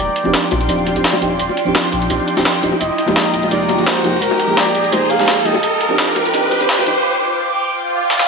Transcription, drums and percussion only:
0.16 closed hi-hat
0.25 high bongo, shaker
0.34 snare, closed hi-hat, shaker
0.51 closed hi-hat, high bongo
0.61 closed hi-hat
0.69 closed hi-hat, shaker
0.78 shaker
0.86 closed hi-hat, high bongo
0.96 closed hi-hat
1.04 snare, closed hi-hat, shaker
1.13 high bongo
1.22 closed hi-hat, shaker
1.39 closed hi-hat, shaker
1.49 high bongo
1.57 closed hi-hat, shaker
1.67 shaker
1.75 snare, closed hi-hat, high bongo, shaker
1.92 closed hi-hat
2.02 closed hi-hat, shaker
2.10 closed hi-hat, high bongo, shaker
2.19 shaker
2.28 closed hi-hat
2.37 snare, closed hi-hat, high bongo
2.45 snare, closed hi-hat, shaker
2.63 closed hi-hat, shaker
2.72 high bongo
2.81 closed hi-hat, high bongo, shaker
2.98 closed hi-hat
3.08 high bongo, shaker
3.16 snare, closed hi-hat, shaker
3.34 closed hi-hat
3.43 closed hi-hat, high bongo
3.51 closed hi-hat, shaker
3.61 shaker
3.69 closed hi-hat, high bongo
3.78 closed hi-hat
3.87 snare, closed hi-hat, shaker
4.04 closed hi-hat, high bongo, shaker
4.22 closed hi-hat, shaker
4.31 high bongo
4.40 closed hi-hat, shaker
4.49 shaker
4.57 snare, closed hi-hat, shaker
4.66 high bongo
4.75 closed hi-hat
4.84 closed hi-hat, shaker
4.92 closed hi-hat, high bongo, shaker
5.02 shaker
5.10 closed hi-hat
5.19 snare, closed hi-hat
5.28 snare, closed hi-hat, high bongo, shaker
5.45 closed hi-hat, shaker
5.54 high bongo
5.63 closed hi-hat, shaker
5.81 closed hi-hat
5.90 high bongo, shaker
5.98 snare, closed hi-hat, shaker
6.16 closed hi-hat, high bongo
6.25 closed hi-hat
6.34 closed hi-hat, shaker
6.43 shaker
6.51 closed hi-hat, high bongo
6.61 closed hi-hat
6.69 snare, closed hi-hat, shaker
6.79 high bongo
6.87 closed hi-hat, shaker
8.10 snare
8.19 snare

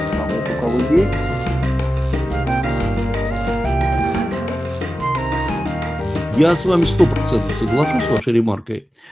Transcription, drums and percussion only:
0.12 high bongo, low bongo, high conga, short guiro
0.29 high conga, high timbale, short guiro
0.46 high bongo, high conga, high timbale, long guiro, claves
0.63 high bongo, high conga
0.79 high bongo, high conga, high timbale, short guiro
0.97 short guiro
1.12 high bongo, high conga, low conga, high timbale, long guiro, claves
1.29 high bongo, high conga
1.46 high bongo, low bongo, high conga, high timbale, short guiro
1.62 high bongo, high conga, high timbale, short guiro, claves
1.79 high bongo, high conga, high timbale, long guiro
1.96 high bongo, high conga, high timbale
2.13 high bongo, high conga, high timbale, short guiro, claves
2.29 high bongo, high conga, short guiro
2.46 high bongo, high conga, high timbale, long guiro
2.63 high bongo, high conga, high timbale, claves
2.80 high bongo, low bongo, high conga, short guiro
2.96 high conga, high timbale, short guiro
3.13 high bongo, high conga, high timbale, long guiro, claves
3.30 high bongo, high conga
3.47 high bongo, high conga, high timbale, short guiro
3.65 short guiro
3.81 high bongo, high conga, low conga, high timbale, long guiro, claves
3.92 high timbale
3.98 high bongo, high conga, low conga
4.04 low timbale
4.14 high bongo, low bongo, high conga, low timbale, short guiro
4.31 high bongo, high conga, short guiro, claves
4.37 low timbale
4.48 high bongo, high timbale, long guiro
4.64 high bongo, high conga, high timbale
4.81 high bongo, high conga, high timbale, short guiro, claves
4.98 high bongo, high conga, short guiro
5.15 high bongo, high conga, high timbale, long guiro
5.32 high bongo, high conga, high timbale, claves
5.48 high bongo, low bongo, high conga, short guiro
5.65 high conga, high timbale, short guiro
5.82 high bongo, high conga, high timbale, long guiro, claves
5.99 high bongo, high conga
6.15 high bongo, high conga, high timbale, short guiro
6.33 short guiro
6.49 high bongo, high conga, low conga, high timbale, long guiro, claves
6.66 high bongo, high conga, low conga
6.82 high bongo, low bongo, high conga, high timbale, short guiro
6.99 high bongo, high conga, high timbale, short guiro, claves
7.16 high bongo, high conga, high timbale, long guiro
7.33 high bongo, high conga, high timbale
7.49 high bongo, high conga, high timbale, short guiro, claves
7.66 high bongo, high conga, short guiro
7.83 high bongo, high conga, high timbale, long guiro
8.00 high bongo, high conga, high timbale, claves
8.17 high bongo, low bongo

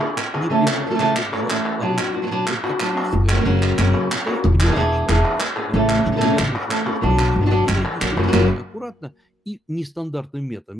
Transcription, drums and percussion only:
0.01 clap
0.18 clap
0.34 clap
0.67 clap
1.00 clap
1.16 clap
1.33 clap
1.50 clap
1.66 clap
1.98 clap
2.47 clap
2.64 clap
2.80 clap
2.97 clap
3.29 clap
3.62 clap
3.78 clap
3.94 clap
4.12 clap
4.27 clap
4.60 clap
5.09 clap
5.25 clap
5.40 clap
5.56 clap
5.89 clap
6.21 clap
6.39 clap
6.55 clap
6.71 clap
6.86 clap
7.19 clap
7.68 clap
7.85 clap
8.02 clap
8.18 clap
8.33 clap

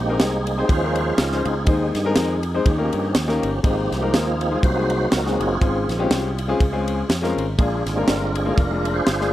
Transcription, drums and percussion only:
0.20 snare, ride
0.47 ride
0.69 kick, ride
0.95 ride
1.18 snare, ride
1.32 snare
1.45 ride
1.67 kick, ride
1.95 snare, ride
2.16 snare, ride
2.43 ride
2.66 kick, ride
2.93 ride
3.15 snare, ride
3.29 snare
3.43 ride
3.64 kick, ride
3.92 snare, ride
4.14 snare, ride
4.41 ride
4.63 kick, ride
4.90 ride
5.12 snare, ride
5.26 snare
5.41 ride
5.62 kick, ride
5.89 snare, ride
6.11 snare, ride
6.38 ride
6.60 kick, ride
6.88 ride
7.10 snare, ride
7.24 snare
7.38 ride
7.59 kick, ride
7.87 snare, ride
8.08 snare, ride
8.35 ride
8.58 kick, ride
8.85 ride
9.06 snare, ride
9.21 snare

